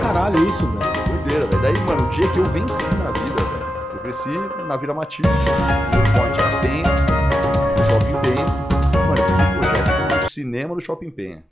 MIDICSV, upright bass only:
0, 0, Header, 1, 2, 480
1, 0, Start_track
1, 0, Key_signature, -5, "major"
1, 0, Tempo, 463320
1, 1581, Time_signature, 4, 2, 24, 8
1, 10651, End_track
2, 0, Start_track
2, 0, Title_t, "Upright bass"
2, 0, Program_c, 0, 32
2, 21, Note_on_c, 0, 41, 71
2, 798, Note_off_c, 0, 41, 0
2, 1100, Note_on_c, 0, 39, 85
2, 1488, Note_off_c, 0, 39, 0
2, 1576, Note_on_c, 0, 44, 82
2, 1871, Note_off_c, 0, 44, 0
2, 1954, Note_on_c, 0, 41, 72
2, 2726, Note_off_c, 0, 41, 0
2, 3022, Note_on_c, 0, 39, 84
2, 3410, Note_off_c, 0, 39, 0
2, 5431, Note_on_c, 0, 37, 98
2, 5621, Note_off_c, 0, 37, 0
2, 5783, Note_on_c, 0, 37, 84
2, 5978, Note_off_c, 0, 37, 0
2, 6148, Note_on_c, 0, 32, 87
2, 6339, Note_off_c, 0, 32, 0
2, 7102, Note_on_c, 0, 37, 97
2, 7295, Note_off_c, 0, 37, 0
2, 7340, Note_on_c, 0, 37, 93
2, 7534, Note_off_c, 0, 37, 0
2, 7705, Note_on_c, 0, 37, 86
2, 7898, Note_off_c, 0, 37, 0
2, 8059, Note_on_c, 0, 32, 86
2, 8252, Note_off_c, 0, 32, 0
2, 9018, Note_on_c, 0, 37, 103
2, 9211, Note_off_c, 0, 37, 0
2, 9258, Note_on_c, 0, 42, 92
2, 9451, Note_off_c, 0, 42, 0
2, 9622, Note_on_c, 0, 42, 88
2, 9815, Note_off_c, 0, 42, 0
2, 9968, Note_on_c, 0, 37, 85
2, 10165, Note_off_c, 0, 37, 0
2, 10651, End_track
0, 0, End_of_file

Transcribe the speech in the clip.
caralho isso, velho. Doideira, velho. Daí, mano, o dia que eu venci na vida, velho. Eu cresci na Vila Matilde, meu point era Penha, o Shopping Penha. Mano, eu fiz o projeto do cinema do Shopping Penha.